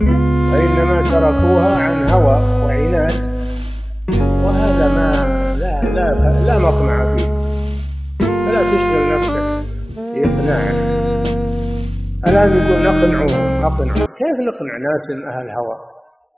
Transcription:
0.01 C#2 G#3, brush sweep
0.06 B3 F4
0.11 F4
1.05 brush sweep, snare, hi-hat pedal
1.10 C#4
1.38 F2
1.72 B1
2.06 G#1, brush sweep, snare
2.12 B3
3.09 brush sweep, snare, hi-hat pedal
4.08 F#1 F#3, brush sweep, snare
4.13 A#3 F4
4.20 C#4 G#4
5.13 brush sweep, snare, hi-hat pedal
5.23 C4
5.82 A#3 F4 G#4
5.88 G#3
6.15 C#2, brush sweep
7.18 brush sweep, snare, hi-hat pedal
8.20 G1 G3 A#3 E4 F4, brush sweep, snare
8.25 F4 A4
9.22 brush sweep, snare, hi-hat pedal
9.28 D4
9.89 muted upright bass stroke
9.97 A#3
10.22 F#1 E3 A#3 C4, brush sweep
11.24 brush sweep, snare, hi-hat pedal
12.26 F1 F3 G#3 D#4 G4, brush sweep, snare
12.31 D#4
13.28 C2, brush sweep, snare, hi-hat pedal
13.32 C4
13.95 G#3 D#4 G4, snare
14.00 G#3

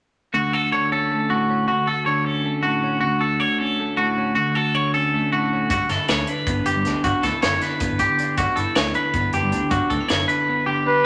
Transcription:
0.34 D2 F#4
0.53 F#4 A4
0.72 D3 C#5
0.92 C#4 A4
1.11 A3
1.30 A2 F#4
1.50 C#4
1.68 D2 F#4
1.87 F#4 A4
2.06 D3 C#5
2.25 C#4 A4
2.45 A3
2.63 A2 F#4
2.84 C#4
3.01 D2 F#4
3.21 F#4 A4
3.40 D3 C#5
3.59 C#4 A4
3.80 A3
3.97 A2 F#4
4.18 C#4
4.35 D2 F#4
4.55 F#4 A4
4.74 D3 C#5
4.94 C#4 A4
5.14 A3
5.32 A2 F#4
5.53 C#4
5.70 G1 G2 F#4, kick, closed hi-hat
5.89 G1 E4 A4, snare, closed hi-hat
6.08 D2 D3 C#5, snare, closed hi-hat
6.27 D4 B4, closed hi-hat
6.47 G1 B3, kick, closed hi-hat
6.66 F#1 D3 G4, closed hi-hat
6.76 G2
6.85 D2 D4, snare, closed hi-hat
7.04 G1 G2 F#4, kick, closed hi-hat
7.23 D2 E4 A4, kick, snare, closed hi-hat
7.42 F#1 D3 C#5, snare, closed hi-hat
7.61 D4 B4, snare, closed hi-hat
7.80 G1 B3, kick, closed hi-hat
7.91 G1
7.99 D3 G4, kick, closed hi-hat
8.19 D4, closed hi-hat
8.38 G1 G2 F#4, kick, closed hi-hat
8.56 G1 E4 A4, closed hi-hat
8.75 D2 D3 C#5, snare, closed hi-hat
8.94 D4 B4, closed hi-hat
9.14 G1 B3, kick, closed hi-hat
9.33 F#1 D3 G4, closed hi-hat
9.43 G2
9.52 D2 D4, closed hi-hat
9.71 G1 G2 F#4, kick, closed hi-hat
9.90 D2 D4 A4, kick, closed hi-hat
10.00 E4
10.09 F#1 D3 C#5, snare, closed hi-hat
10.28 D4 B4, closed hi-hat
10.49 B3
10.66 D3 G4
10.86 D4 B4

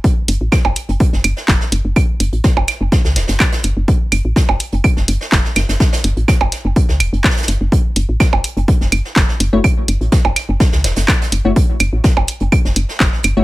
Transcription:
0.04 kick, closed hi-hat
0.28 F#1, closed hi-hat
0.41 A1
0.52 kick, snare, closed hi-hat, claves
0.65 F#1, percussion blips
0.75 closed hi-hat
0.89 F#1, closed hi-hat
1.00 kick, closed hi-hat
1.13 F#1, snare
1.24 F#1, closed hi-hat, claves
1.36 snare
1.48 F#1, kick, snare, clap, closed hi-hat
1.61 snare
1.72 F#1, closed hi-hat
1.85 F#1
1.96 kick, closed hi-hat, claves
2.20 F#1, closed hi-hat
2.33 A1, closed hi-hat
2.44 kick, snare, closed hi-hat
2.57 F#1, percussion blips
2.67 snare, closed hi-hat, claves
2.81 F#1
2.92 kick, snare, closed hi-hat
3.04 C#2, snare
3.16 E1, snare, closed hi-hat
3.28 F#1, snare, closed hi-hat
3.39 kick, snare, clap, closed hi-hat, claves
3.52 snare, closed hi-hat
3.63 F#1, closed hi-hat
3.77 F#1
3.88 kick, closed hi-hat
4.12 F#1, closed hi-hat, claves
4.25 A1
4.36 kick, snare, closed hi-hat
4.49 F#1, percussion blips
4.59 closed hi-hat
4.72 F#1, closed hi-hat
4.84 kick, closed hi-hat, claves
4.97 F#1, snare
5.08 F#1, closed hi-hat
5.21 snare
5.32 F#1, kick, snare, clap, closed hi-hat
5.44 snare
5.55 F#1, snare, closed hi-hat, claves
5.69 F#1, snare, closed hi-hat
5.80 kick, snare, closed hi-hat
5.93 snare, closed hi-hat
6.04 F#1, closed hi-hat
6.17 A1, closed hi-hat
6.28 kick, snare, closed hi-hat, claves
6.41 F#1, percussion blips
6.52 snare, closed hi-hat
6.65 F#1
6.76 kick, closed hi-hat
6.89 C#2, snare
7.00 E1, closed hi-hat, claves
7.13 F#1, closed hi-hat
7.24 kick, snare, clap, closed hi-hat
7.30 snare, closed hi-hat
7.37 snare, closed hi-hat
7.42 snare, closed hi-hat
7.48 F#1, closed hi-hat
7.61 F#1
7.72 kick, closed hi-hat
7.96 F#1, closed hi-hat
8.09 A1
8.20 kick, snare, closed hi-hat, claves
8.33 F#1, percussion blips
8.44 closed hi-hat
8.57 F#1, closed hi-hat
8.68 kick, closed hi-hat
8.81 F#1, snare
8.92 F#1, closed hi-hat, claves
9.05 snare
9.16 F#1, kick, snare, clap, closed hi-hat
9.29 snare
9.40 F#1, closed hi-hat
9.53 F#1 A3 E4 F#4 C#5
9.64 kick, closed hi-hat, claves
9.88 F#1, closed hi-hat
10.01 A1, closed hi-hat
10.12 kick, snare, closed hi-hat
10.25 F#1, percussion blips
10.36 snare, closed hi-hat, claves
10.49 F#1
10.60 kick, snare, closed hi-hat
10.72 C#2, snare
10.84 E1, snare, closed hi-hat
10.96 F#1, snare, closed hi-hat
11.08 kick, snare, clap, closed hi-hat, claves
11.21 snare, closed hi-hat
11.32 F#1, closed hi-hat
11.45 F#1 A3 E4 F#4 C#5
11.56 kick, closed hi-hat
11.79 F#1, closed hi-hat, claves
11.93 A1
12.04 kick, snare, closed hi-hat
12.17 F#1, percussion blips
12.27 closed hi-hat
12.40 F#1, closed hi-hat
12.52 kick, closed hi-hat, claves
12.65 F#1, snare
12.76 F#1, closed hi-hat
12.89 snare
13.00 F#1, kick, snare, clap, closed hi-hat
13.13 snare
13.23 F#1, closed hi-hat, claves
13.37 F#1 A3 E4 F#4 C#5

